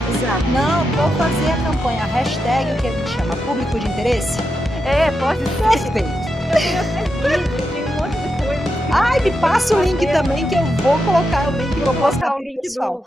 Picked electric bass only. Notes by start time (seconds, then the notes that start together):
Already playing: A#1
0.15 B1
0.41 A1
0.55 E1
0.68 G1
0.82 E1
0.94 G1
1.21 B1
1.35 D2
1.47 E1
1.73 E1
1.87 E1
2.00 E1
2.13 E1
2.27 A1
2.80 E1
2.92 E1
3.19 A1
3.33 E1
3.46 muted picked electric bass stroke
3.60 E1
3.72 D2
3.86 E1
4.00 E1
4.12 G1
4.26 E1
4.40 E1
4.66 A1
4.80 E1
4.93 E1
5.07 E2
5.33 E1
5.60 E1
5.73 E1
5.86 E1
5.99 E1
6.13 E1
6.26 E1
6.39 E1
6.53 A1
7.06 E1
7.18 E1
7.46 A1
7.58 E1
7.72 muted picked electric bass stroke
7.85 E1
7.99 D2
8.13 E1
8.25 E1
8.39 G1
8.53 E1
8.66 E1
8.92 A1
9.07 E1
9.19 E1
9.33 E2
9.59 E1
9.85 E1
9.99 E1
10.13 E1
10.26 E1
10.39 E1
10.52 E1
10.66 E1
10.79 A1
11.32 E1
11.46 E1
11.72 A1
11.86 E1
11.99 muted picked electric bass stroke
12.13 E1